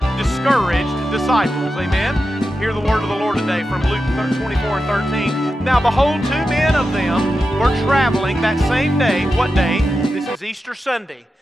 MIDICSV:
0, 0, Header, 1, 6, 480
1, 0, Start_track
1, 0, Tempo, 477707
1, 967, Time_signature, 4, 2, 24, 8
1, 10403, End_track
2, 0, Start_track
2, 0, Title_t, "Lead electric guitar"
2, 0, Program_c, 0, 29
2, 0, Note_on_c, 0, 74, 95
2, 221, Note_on_c, 0, 76, 79
2, 246, Note_off_c, 0, 74, 0
2, 476, Note_on_c, 0, 72, 71
2, 482, Note_off_c, 0, 76, 0
2, 705, Note_off_c, 0, 72, 0
2, 730, Note_on_c, 0, 74, 76
2, 1176, Note_off_c, 0, 74, 0
2, 1188, Note_on_c, 0, 74, 84
2, 1440, Note_on_c, 0, 78, 84
2, 1445, Note_off_c, 0, 74, 0
2, 1675, Note_off_c, 0, 78, 0
2, 1679, Note_on_c, 0, 79, 84
2, 2161, Note_off_c, 0, 79, 0
2, 2161, Note_on_c, 0, 78, 84
2, 2363, Note_off_c, 0, 78, 0
2, 2867, Note_on_c, 0, 73, 83
2, 3123, Note_off_c, 0, 73, 0
2, 3127, Note_on_c, 0, 74, 85
2, 3365, Note_on_c, 0, 76, 82
2, 3375, Note_off_c, 0, 74, 0
2, 3592, Note_off_c, 0, 76, 0
2, 3596, Note_on_c, 0, 78, 105
2, 3834, Note_off_c, 0, 78, 0
2, 3838, Note_on_c, 0, 79, 107
2, 4573, Note_off_c, 0, 79, 0
2, 4577, Note_on_c, 0, 76, 80
2, 5495, Note_off_c, 0, 76, 0
2, 10403, End_track
3, 0, Start_track
3, 0, Title_t, "Tonewheel organ"
3, 0, Program_c, 1, 16
3, 6710, Note_on_c, 1, 55, 46
3, 6714, Note_on_c, 1, 59, 43
3, 6728, Note_on_c, 1, 62, 56
3, 7210, Note_on_c, 1, 66, 89
3, 7405, Note_off_c, 1, 55, 0
3, 7407, Note_off_c, 1, 59, 0
3, 7414, Note_off_c, 1, 62, 0
3, 7451, Note_on_c, 1, 67, 86
3, 7459, Note_off_c, 1, 66, 0
3, 7671, Note_on_c, 1, 69, 104
3, 7699, Note_off_c, 1, 67, 0
3, 7908, Note_on_c, 1, 67, 99
3, 7930, Note_off_c, 1, 69, 0
3, 8136, Note_on_c, 1, 66, 88
3, 8143, Note_off_c, 1, 67, 0
3, 8376, Note_off_c, 1, 66, 0
3, 8382, Note_on_c, 1, 64, 83
3, 8638, Note_on_c, 1, 55, 49
3, 8642, Note_on_c, 1, 59, 47
3, 8658, Note_on_c, 1, 62, 53
3, 8842, Note_off_c, 1, 64, 0
3, 9141, Note_on_c, 1, 66, 72
3, 9328, Note_off_c, 1, 55, 0
3, 9330, Note_off_c, 1, 59, 0
3, 9339, Note_off_c, 1, 62, 0
3, 9590, Note_on_c, 1, 62, 50
3, 9596, Note_on_c, 1, 55, 47
3, 9596, Note_on_c, 1, 59, 45
3, 9604, Note_on_c, 1, 64, 88
3, 9630, Note_off_c, 1, 66, 0
3, 9714, Note_off_c, 1, 64, 0
3, 9815, Note_off_c, 1, 62, 0
3, 9819, Note_off_c, 1, 55, 0
3, 9819, Note_off_c, 1, 59, 0
3, 9839, Note_on_c, 1, 62, 87
3, 10290, Note_off_c, 1, 62, 0
3, 10321, Note_on_c, 1, 71, 108
3, 10403, Note_off_c, 1, 71, 0
3, 10403, End_track
4, 0, Start_track
4, 0, Title_t, "Clean electric guitar"
4, 0, Program_c, 2, 27
4, 1, Note_on_c, 2, 48, 82
4, 8, Note_on_c, 2, 52, 89
4, 15, Note_on_c, 2, 55, 94
4, 24, Note_on_c, 2, 62, 88
4, 37, Note_on_c, 2, 64, 89
4, 710, Note_off_c, 2, 48, 0
4, 713, Note_off_c, 2, 52, 0
4, 717, Note_off_c, 2, 55, 0
4, 718, Note_on_c, 2, 50, 86
4, 728, Note_off_c, 2, 64, 0
4, 735, Note_on_c, 2, 54, 95
4, 739, Note_on_c, 2, 57, 86
4, 742, Note_off_c, 2, 62, 0
4, 746, Note_on_c, 2, 62, 90
4, 755, Note_on_c, 2, 64, 88
4, 1909, Note_off_c, 2, 50, 0
4, 1909, Note_off_c, 2, 54, 0
4, 1913, Note_on_c, 2, 55, 81
4, 1917, Note_off_c, 2, 57, 0
4, 1927, Note_off_c, 2, 64, 0
4, 1929, Note_on_c, 2, 57, 87
4, 1937, Note_off_c, 2, 62, 0
4, 1941, Note_on_c, 2, 62, 88
4, 1948, Note_on_c, 2, 67, 93
4, 2867, Note_off_c, 2, 55, 0
4, 2875, Note_off_c, 2, 57, 0
4, 2880, Note_on_c, 2, 45, 81
4, 2884, Note_off_c, 2, 67, 0
4, 2890, Note_on_c, 2, 50, 94
4, 2892, Note_on_c, 2, 57, 93
4, 2900, Note_off_c, 2, 62, 0
4, 2904, Note_on_c, 2, 62, 101
4, 2914, Note_on_c, 2, 64, 96
4, 3831, Note_off_c, 2, 45, 0
4, 3835, Note_on_c, 2, 48, 80
4, 3836, Note_off_c, 2, 50, 0
4, 3837, Note_off_c, 2, 57, 0
4, 3848, Note_off_c, 2, 64, 0
4, 3854, Note_on_c, 2, 52, 88
4, 3862, Note_on_c, 2, 55, 85
4, 3866, Note_off_c, 2, 62, 0
4, 3872, Note_on_c, 2, 62, 95
4, 3873, Note_on_c, 2, 64, 103
4, 4549, Note_off_c, 2, 48, 0
4, 4555, Note_off_c, 2, 52, 0
4, 4556, Note_on_c, 2, 50, 72
4, 4559, Note_on_c, 2, 54, 93
4, 4562, Note_off_c, 2, 55, 0
4, 4566, Note_on_c, 2, 57, 95
4, 4568, Note_off_c, 2, 64, 0
4, 4575, Note_off_c, 2, 62, 0
4, 4579, Note_on_c, 2, 62, 99
4, 4585, Note_on_c, 2, 64, 92
4, 5750, Note_off_c, 2, 50, 0
4, 5752, Note_off_c, 2, 54, 0
4, 5755, Note_off_c, 2, 57, 0
4, 5758, Note_on_c, 2, 55, 84
4, 5762, Note_off_c, 2, 62, 0
4, 5765, Note_off_c, 2, 64, 0
4, 5769, Note_on_c, 2, 57, 92
4, 5784, Note_on_c, 2, 62, 82
4, 5789, Note_on_c, 2, 67, 97
4, 6231, Note_off_c, 2, 55, 0
4, 6237, Note_off_c, 2, 57, 0
4, 6238, Note_on_c, 2, 40, 84
4, 6244, Note_off_c, 2, 62, 0
4, 6247, Note_off_c, 2, 67, 0
4, 6247, Note_on_c, 2, 47, 88
4, 6253, Note_on_c, 2, 52, 82
4, 6254, Note_on_c, 2, 59, 93
4, 6260, Note_on_c, 2, 62, 101
4, 6273, Note_on_c, 2, 68, 101
4, 6698, Note_off_c, 2, 47, 0
4, 6702, Note_on_c, 2, 45, 96
4, 6703, Note_off_c, 2, 52, 0
4, 6707, Note_on_c, 2, 50, 86
4, 6708, Note_off_c, 2, 62, 0
4, 6711, Note_off_c, 2, 40, 0
4, 6714, Note_off_c, 2, 59, 0
4, 6718, Note_on_c, 2, 55, 82
4, 6720, Note_on_c, 2, 62, 102
4, 6724, Note_off_c, 2, 68, 0
4, 6728, Note_on_c, 2, 64, 109
4, 6926, Note_off_c, 2, 64, 0
4, 6938, Note_on_c, 2, 64, 69
4, 6948, Note_off_c, 2, 62, 0
4, 6953, Note_on_c, 2, 62, 63
4, 6965, Note_off_c, 2, 55, 0
4, 6969, Note_on_c, 2, 55, 61
4, 7165, Note_off_c, 2, 50, 0
4, 7177, Note_on_c, 2, 50, 79
4, 7178, Note_off_c, 2, 55, 0
4, 7182, Note_on_c, 2, 55, 89
4, 7193, Note_off_c, 2, 64, 0
4, 7194, Note_off_c, 2, 62, 0
4, 7198, Note_off_c, 2, 45, 0
4, 7198, Note_on_c, 2, 62, 86
4, 7206, Note_on_c, 2, 64, 80
4, 7404, Note_off_c, 2, 64, 0
4, 7416, Note_on_c, 2, 64, 77
4, 7436, Note_off_c, 2, 62, 0
4, 7440, Note_on_c, 2, 62, 69
4, 7446, Note_off_c, 2, 55, 0
4, 7450, Note_on_c, 2, 55, 58
4, 7651, Note_off_c, 2, 50, 0
4, 7652, Note_off_c, 2, 55, 0
4, 7653, Note_on_c, 2, 45, 90
4, 7663, Note_on_c, 2, 50, 92
4, 7664, Note_on_c, 2, 55, 98
4, 7669, Note_off_c, 2, 64, 0
4, 7670, Note_off_c, 2, 62, 0
4, 7674, Note_on_c, 2, 62, 89
4, 7681, Note_on_c, 2, 64, 97
4, 7892, Note_off_c, 2, 64, 0
4, 7904, Note_on_c, 2, 64, 74
4, 7918, Note_off_c, 2, 62, 0
4, 7922, Note_off_c, 2, 55, 0
4, 7922, Note_on_c, 2, 62, 68
4, 7934, Note_on_c, 2, 55, 59
4, 8153, Note_off_c, 2, 45, 0
4, 8158, Note_off_c, 2, 50, 0
4, 8380, Note_off_c, 2, 64, 0
4, 8392, Note_on_c, 2, 64, 74
4, 8404, Note_off_c, 2, 62, 0
4, 8408, Note_on_c, 2, 62, 71
4, 8411, Note_off_c, 2, 55, 0
4, 8423, Note_on_c, 2, 55, 66
4, 8628, Note_off_c, 2, 55, 0
4, 8628, Note_off_c, 2, 64, 0
4, 8628, Note_on_c, 2, 43, 102
4, 8633, Note_on_c, 2, 50, 99
4, 8640, Note_off_c, 2, 62, 0
4, 8640, Note_on_c, 2, 55, 102
4, 8644, Note_on_c, 2, 62, 98
4, 8649, Note_on_c, 2, 59, 104
4, 8660, Note_on_c, 2, 67, 99
4, 8853, Note_off_c, 2, 67, 0
4, 8866, Note_on_c, 2, 67, 70
4, 8873, Note_off_c, 2, 62, 0
4, 8877, Note_on_c, 2, 62, 71
4, 8886, Note_off_c, 2, 59, 0
4, 8887, Note_off_c, 2, 55, 0
4, 8890, Note_on_c, 2, 59, 59
4, 8899, Note_on_c, 2, 55, 53
4, 9098, Note_off_c, 2, 55, 0
4, 9110, Note_on_c, 2, 55, 76
4, 9118, Note_off_c, 2, 59, 0
4, 9120, Note_off_c, 2, 43, 0
4, 9122, Note_off_c, 2, 50, 0
4, 9122, Note_on_c, 2, 59, 77
4, 9131, Note_off_c, 2, 67, 0
4, 9133, Note_off_c, 2, 62, 0
4, 9137, Note_on_c, 2, 62, 76
4, 9143, Note_on_c, 2, 67, 88
4, 9342, Note_off_c, 2, 67, 0
4, 9345, Note_off_c, 2, 62, 0
4, 9354, Note_on_c, 2, 67, 82
4, 9357, Note_on_c, 2, 62, 71
4, 9365, Note_off_c, 2, 59, 0
4, 9369, Note_on_c, 2, 59, 66
4, 9370, Note_off_c, 2, 55, 0
4, 9382, Note_on_c, 2, 55, 62
4, 9589, Note_off_c, 2, 55, 0
4, 9596, Note_on_c, 2, 43, 95
4, 9599, Note_on_c, 2, 50, 90
4, 9601, Note_on_c, 2, 55, 99
4, 9602, Note_off_c, 2, 59, 0
4, 9602, Note_off_c, 2, 62, 0
4, 9606, Note_off_c, 2, 67, 0
4, 9606, Note_on_c, 2, 59, 102
4, 9614, Note_on_c, 2, 62, 108
4, 9618, Note_on_c, 2, 67, 100
4, 9808, Note_off_c, 2, 67, 0
4, 9820, Note_on_c, 2, 67, 66
4, 9829, Note_off_c, 2, 62, 0
4, 9840, Note_off_c, 2, 55, 0
4, 9841, Note_off_c, 2, 59, 0
4, 9841, Note_on_c, 2, 62, 59
4, 9845, Note_on_c, 2, 59, 70
4, 9852, Note_on_c, 2, 55, 60
4, 10083, Note_off_c, 2, 43, 0
4, 10084, Note_off_c, 2, 50, 0
4, 10297, Note_off_c, 2, 67, 0
4, 10307, Note_off_c, 2, 62, 0
4, 10309, Note_on_c, 2, 67, 73
4, 10319, Note_on_c, 2, 62, 70
4, 10323, Note_off_c, 2, 59, 0
4, 10327, Note_off_c, 2, 55, 0
4, 10327, Note_on_c, 2, 59, 68
4, 10339, Note_on_c, 2, 55, 61
4, 10403, Note_off_c, 2, 55, 0
4, 10403, Note_off_c, 2, 59, 0
4, 10403, Note_off_c, 2, 62, 0
4, 10403, Note_off_c, 2, 67, 0
4, 10403, End_track
5, 0, Start_track
5, 0, Title_t, "Picked electric bass"
5, 0, Program_c, 3, 34
5, 12, Note_on_c, 3, 36, 90
5, 251, Note_on_c, 3, 48, 75
5, 266, Note_off_c, 3, 36, 0
5, 566, Note_off_c, 3, 48, 0
5, 596, Note_on_c, 3, 36, 81
5, 706, Note_off_c, 3, 36, 0
5, 735, Note_on_c, 3, 38, 94
5, 1365, Note_off_c, 3, 38, 0
5, 1440, Note_on_c, 3, 50, 78
5, 1654, Note_off_c, 3, 50, 0
5, 1801, Note_on_c, 3, 42, 87
5, 1909, Note_off_c, 3, 42, 0
5, 1931, Note_on_c, 3, 31, 88
5, 2166, Note_on_c, 3, 43, 75
5, 2181, Note_off_c, 3, 31, 0
5, 2484, Note_off_c, 3, 43, 0
5, 2515, Note_on_c, 3, 31, 78
5, 2838, Note_off_c, 3, 31, 0
5, 2897, Note_on_c, 3, 33, 85
5, 3105, Note_off_c, 3, 33, 0
5, 3356, Note_on_c, 3, 45, 91
5, 3573, Note_off_c, 3, 45, 0
5, 3716, Note_on_c, 3, 37, 87
5, 3827, Note_off_c, 3, 37, 0
5, 3851, Note_on_c, 3, 36, 94
5, 4092, Note_on_c, 3, 48, 78
5, 4107, Note_off_c, 3, 36, 0
5, 4408, Note_off_c, 3, 48, 0
5, 4427, Note_on_c, 3, 36, 76
5, 4543, Note_off_c, 3, 36, 0
5, 4571, Note_on_c, 3, 38, 86
5, 5205, Note_off_c, 3, 38, 0
5, 5279, Note_on_c, 3, 50, 82
5, 5496, Note_off_c, 3, 50, 0
5, 5628, Note_on_c, 3, 42, 89
5, 5744, Note_off_c, 3, 42, 0
5, 5766, Note_on_c, 3, 31, 97
5, 6005, Note_on_c, 3, 43, 82
5, 6020, Note_off_c, 3, 31, 0
5, 6219, Note_off_c, 3, 43, 0
5, 6246, Note_on_c, 3, 37, 69
5, 6465, Note_off_c, 3, 37, 0
5, 6479, Note_on_c, 3, 35, 77
5, 6701, Note_off_c, 3, 35, 0
5, 6725, Note_on_c, 3, 33, 98
5, 7256, Note_off_c, 3, 33, 0
5, 7319, Note_on_c, 3, 33, 63
5, 7431, Note_off_c, 3, 33, 0
5, 7550, Note_on_c, 3, 31, 88
5, 8193, Note_off_c, 3, 31, 0
5, 8275, Note_on_c, 3, 37, 79
5, 8388, Note_off_c, 3, 37, 0
5, 8396, Note_on_c, 3, 40, 100
5, 8614, Note_off_c, 3, 40, 0
5, 8647, Note_on_c, 3, 31, 103
5, 8860, Note_off_c, 3, 31, 0
5, 8883, Note_on_c, 3, 31, 77
5, 9098, Note_off_c, 3, 31, 0
5, 9229, Note_on_c, 3, 28, 77
5, 9344, Note_off_c, 3, 28, 0
5, 9360, Note_on_c, 3, 31, 89
5, 9576, Note_off_c, 3, 31, 0
5, 9603, Note_on_c, 3, 37, 88
5, 9712, Note_off_c, 3, 37, 0
5, 9840, Note_on_c, 3, 37, 78
5, 10056, Note_off_c, 3, 37, 0
5, 10403, End_track
6, 0, Start_track
6, 0, Title_t, "Drums"
6, 15, Note_on_c, 9, 36, 88
6, 23, Note_on_c, 9, 46, 38
6, 116, Note_off_c, 9, 36, 0
6, 123, Note_off_c, 9, 46, 0
6, 254, Note_on_c, 9, 36, 79
6, 354, Note_off_c, 9, 36, 0
6, 493, Note_on_c, 9, 46, 42
6, 500, Note_on_c, 9, 38, 106
6, 594, Note_off_c, 9, 46, 0
6, 601, Note_off_c, 9, 38, 0
6, 733, Note_on_c, 9, 36, 82
6, 833, Note_off_c, 9, 36, 0
6, 974, Note_on_c, 9, 46, 47
6, 1074, Note_off_c, 9, 46, 0
6, 1452, Note_on_c, 9, 46, 45
6, 1459, Note_on_c, 9, 38, 82
6, 1553, Note_off_c, 9, 46, 0
6, 1560, Note_off_c, 9, 38, 0
6, 1927, Note_on_c, 9, 46, 47
6, 1931, Note_on_c, 9, 36, 93
6, 2027, Note_off_c, 9, 46, 0
6, 2032, Note_off_c, 9, 36, 0
6, 2173, Note_on_c, 9, 36, 79
6, 2273, Note_off_c, 9, 36, 0
6, 2418, Note_on_c, 9, 46, 51
6, 2425, Note_on_c, 9, 38, 90
6, 2518, Note_off_c, 9, 46, 0
6, 2525, Note_off_c, 9, 38, 0
6, 2891, Note_on_c, 9, 46, 52
6, 2894, Note_on_c, 9, 36, 114
6, 2992, Note_off_c, 9, 46, 0
6, 2995, Note_off_c, 9, 36, 0
6, 3373, Note_on_c, 9, 46, 42
6, 3380, Note_on_c, 9, 38, 98
6, 3474, Note_off_c, 9, 46, 0
6, 3481, Note_off_c, 9, 38, 0
6, 3855, Note_on_c, 9, 36, 102
6, 3858, Note_on_c, 9, 46, 39
6, 3956, Note_off_c, 9, 36, 0
6, 3958, Note_off_c, 9, 46, 0
6, 4095, Note_on_c, 9, 36, 78
6, 4195, Note_off_c, 9, 36, 0
6, 4326, Note_on_c, 9, 46, 46
6, 4334, Note_on_c, 9, 38, 106
6, 4427, Note_off_c, 9, 46, 0
6, 4434, Note_off_c, 9, 38, 0
6, 4572, Note_on_c, 9, 36, 87
6, 4673, Note_off_c, 9, 36, 0
6, 4821, Note_on_c, 9, 46, 49
6, 4922, Note_off_c, 9, 46, 0
6, 5289, Note_on_c, 9, 46, 41
6, 5296, Note_on_c, 9, 38, 84
6, 5389, Note_off_c, 9, 46, 0
6, 5396, Note_off_c, 9, 38, 0
6, 5764, Note_on_c, 9, 46, 39
6, 5767, Note_on_c, 9, 36, 95
6, 5864, Note_off_c, 9, 46, 0
6, 5867, Note_off_c, 9, 36, 0
6, 6007, Note_on_c, 9, 36, 76
6, 6107, Note_off_c, 9, 36, 0
6, 6265, Note_on_c, 9, 38, 54
6, 6365, Note_off_c, 9, 38, 0
6, 6495, Note_on_c, 9, 38, 73
6, 6596, Note_off_c, 9, 38, 0
6, 6600, Note_on_c, 9, 43, 79
6, 6701, Note_off_c, 9, 43, 0
6, 6724, Note_on_c, 9, 49, 103
6, 6727, Note_on_c, 9, 36, 105
6, 6824, Note_off_c, 9, 49, 0
6, 6828, Note_off_c, 9, 36, 0
6, 6967, Note_on_c, 9, 46, 61
6, 7068, Note_off_c, 9, 46, 0
6, 7202, Note_on_c, 9, 46, 63
6, 7209, Note_on_c, 9, 38, 94
6, 7302, Note_off_c, 9, 46, 0
6, 7309, Note_off_c, 9, 38, 0
6, 7439, Note_on_c, 9, 46, 48
6, 7445, Note_on_c, 9, 36, 77
6, 7539, Note_off_c, 9, 46, 0
6, 7545, Note_off_c, 9, 36, 0
6, 7680, Note_on_c, 9, 46, 61
6, 7686, Note_on_c, 9, 36, 85
6, 7780, Note_off_c, 9, 46, 0
6, 7786, Note_off_c, 9, 36, 0
6, 7927, Note_on_c, 9, 46, 60
6, 8027, Note_off_c, 9, 46, 0
6, 8170, Note_on_c, 9, 46, 66
6, 8177, Note_on_c, 9, 38, 102
6, 8271, Note_off_c, 9, 46, 0
6, 8278, Note_off_c, 9, 38, 0
6, 8415, Note_on_c, 9, 46, 52
6, 8515, Note_off_c, 9, 46, 0
6, 8649, Note_on_c, 9, 36, 106
6, 8651, Note_on_c, 9, 46, 76
6, 8749, Note_off_c, 9, 36, 0
6, 8752, Note_off_c, 9, 46, 0
6, 8886, Note_on_c, 9, 46, 62
6, 8986, Note_off_c, 9, 46, 0
6, 9122, Note_on_c, 9, 46, 68
6, 9129, Note_on_c, 9, 38, 90
6, 9223, Note_off_c, 9, 46, 0
6, 9230, Note_off_c, 9, 38, 0
6, 9363, Note_on_c, 9, 46, 59
6, 9365, Note_on_c, 9, 36, 82
6, 9464, Note_off_c, 9, 46, 0
6, 9465, Note_off_c, 9, 36, 0
6, 9496, Note_on_c, 9, 38, 32
6, 9596, Note_off_c, 9, 38, 0
6, 9602, Note_on_c, 9, 46, 73
6, 9604, Note_on_c, 9, 36, 100
6, 9703, Note_off_c, 9, 46, 0
6, 9705, Note_off_c, 9, 36, 0
6, 9836, Note_on_c, 9, 46, 66
6, 9841, Note_on_c, 9, 36, 90
6, 9937, Note_off_c, 9, 46, 0
6, 9941, Note_off_c, 9, 36, 0
6, 10078, Note_on_c, 9, 46, 76
6, 10085, Note_on_c, 9, 38, 102
6, 10179, Note_off_c, 9, 46, 0
6, 10186, Note_off_c, 9, 38, 0
6, 10324, Note_on_c, 9, 46, 54
6, 10403, Note_off_c, 9, 46, 0
6, 10403, End_track
0, 0, End_of_file